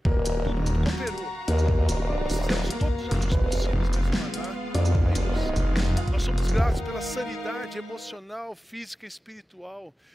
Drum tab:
HH |--x---o---xx--o-|--x---o---xx--o-|--x---o---xx--o-|--x---o---xx--o-|
SH |--x---x--------x|--x---x--------x|--x---x--------x|--x---x--------x|
SD |--------o-------|--------o-------|--------o-------|--------o-------|
BD |o---------------|o----------o----|o---------------|o----------o----|

HH |----------------|
SH |----------------|
SD |----------------|
BD |o---------------|